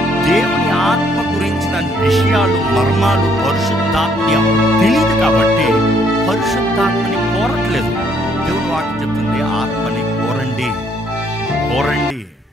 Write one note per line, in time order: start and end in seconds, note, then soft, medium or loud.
0.00 0.43 F1 medium
0.00 0.43 F2 medium
0.00 0.89 A3 medium
0.00 1.76 A3 medium
0.00 1.76 D4 medium
0.00 0.87 F4 medium
0.00 0.14 D5 soft
0.00 1.77 D5 soft
0.00 0.14 F5 soft
0.00 0.14 A5 soft
0.00 1.69 A5 soft
0.15 0.87 D5 soft
0.15 0.86 F5 soft
0.15 0.87 A5 soft
0.51 1.15 F1 medium
0.51 1.15 F2 medium
0.87 1.23 F3 medium
0.87 1.23 D4 medium
0.87 1.57 D5 soft
0.87 1.56 F5 soft
0.87 1.57 A5 soft
1.23 1.85 F1 medium
1.23 1.86 F2 medium
1.58 1.93 D5 medium
1.58 1.93 F5 medium
1.58 1.93 A5 soft
1.93 2.56 G1 medium
1.93 2.57 G2 medium
1.93 4.14 A#3 medium
1.93 2.66 C4 medium
1.93 6.37 E4 medium
1.93 2.60 A4 medium
1.93 2.10 E5 medium
1.93 2.02 A#5 medium
2.28 2.99 E5 soft
2.28 2.46 E5 medium
2.28 2.37 A#5 soft
2.28 3.00 A#5 medium
2.64 3.29 G1 medium
2.64 3.29 G2 medium
2.64 3.40 A#3 medium
2.64 3.38 G4 medium
2.64 2.81 E5 medium
2.64 2.73 A#5 medium
3.00 3.76 E5 soft
3.00 3.18 E5 soft
3.00 3.76 A#5 medium
3.00 3.09 A#5 medium
3.38 4.09 G1 medium
3.38 4.10 G2 medium
3.38 4.19 G3 medium
3.38 4.18 E4 medium
3.38 3.54 E5 medium
3.38 3.48 A#5 soft
3.77 4.16 E5 medium
3.77 3.95 E5 soft
3.77 4.18 A#5 soft
3.77 3.87 A#5 soft
4.17 4.86 A1 medium
4.17 4.86 A2 medium
4.17 7.91 A3 medium
4.17 4.93 E4 medium
4.17 4.92 C#5 medium
4.17 4.56 E5 medium
4.17 4.36 E5 medium
4.17 4.56 A5 soft
4.17 4.27 A5 medium
4.17 4.56 A5 soft
4.57 5.30 E5 soft
4.57 4.74 E5 medium
4.57 5.30 A5 soft
4.57 4.66 A5 medium
4.94 5.60 A1 medium
4.94 5.60 A2 medium
4.94 5.71 E4 medium
4.94 5.66 C#5 medium
4.94 5.12 E5 soft
4.94 5.03 A5 medium
5.32 6.04 E5 soft
5.32 5.49 E5 soft
5.32 6.03 A5 soft
5.32 5.40 A5 soft
5.32 6.03 A5 soft
5.68 6.33 A1 medium
5.68 6.33 A2 medium
5.68 6.41 C#4 medium
5.68 6.41 A4 medium
5.68 5.86 E5 soft
5.68 5.76 A5 soft
6.05 6.41 E5 medium
6.05 6.22 E5 soft
6.05 6.13 A5 soft
6.05 6.40 A5 soft
6.05 6.41 A5 soft
6.40 7.07 A#1 medium
6.40 7.06 A#2 medium
6.40 7.17 A#3 medium
6.40 7.91 D4 medium
6.40 7.13 G4 medium
6.40 6.57 D5 soft
6.40 6.50 A5 soft
6.77 6.95 D5 soft
6.77 7.54 D5 soft
6.77 7.53 F5 soft
6.77 7.53 A5 soft
6.77 6.86 A5 soft
7.15 7.85 A#1 medium
7.15 7.86 A#2 medium
7.15 7.96 A3 medium
7.15 7.95 F4 medium
7.15 7.32 D5 soft
7.15 7.24 A5 soft
7.55 7.71 D5 soft
7.55 7.95 D5 soft
7.55 7.95 F5 soft
7.55 7.95 A5 soft
7.55 7.64 A5 soft
7.94 8.71 E1 medium
7.94 8.72 E2 medium
7.94 8.50 G3 medium
7.94 8.77 A#3 medium
7.94 8.79 D4 medium
7.94 8.77 G4 medium
7.94 8.11 E5 soft
7.94 8.37 E5 soft
7.94 8.05 G5 soft
7.94 8.38 G5 soft
7.94 8.36 A#5 soft
8.37 8.53 E5 soft
8.37 8.82 E5 soft
8.37 8.48 G5 soft
8.37 8.82 G5 soft
8.37 8.81 A#5 soft
8.80 9.62 A1 soft
8.80 9.62 A2 medium
8.80 9.73 F3 medium
8.80 11.10 A3 medium
8.80 9.70 D4 medium
8.80 11.10 A4 medium
8.80 8.96 E5 soft
8.80 8.91 A5 soft
9.26 10.17 E5 soft
9.26 9.44 E5 soft
9.26 9.36 A5 soft
9.26 10.16 A5 soft
9.26 10.17 A5 soft
9.71 10.52 A1 soft
9.71 10.52 A2 soft
9.71 10.62 E3 soft
9.71 10.62 C#4 medium
9.71 9.89 E5 soft
9.71 9.83 A5 soft
10.17 10.33 E5 soft
10.17 11.06 E5 soft
10.17 11.05 A5 soft
10.17 10.28 A5 soft
10.17 11.06 A5 soft
10.62 11.40 A1 soft
10.62 11.40 A2 soft
10.62 10.78 E5 soft
10.62 10.72 A5 soft
11.06 11.47 G4 medium
11.06 11.22 E5 soft
11.06 11.49 E5 medium
11.06 11.46 G5 soft
11.06 11.49 A5 soft
11.06 11.50 A5 soft
11.48 12.10 D2 medium
11.48 12.10 D3 medium
11.48 12.10 A3 medium
11.48 12.10 D4 medium
11.48 12.10 F4 medium
11.48 12.10 A4 medium
11.48 12.10 F5 medium
11.48 12.10 A5 medium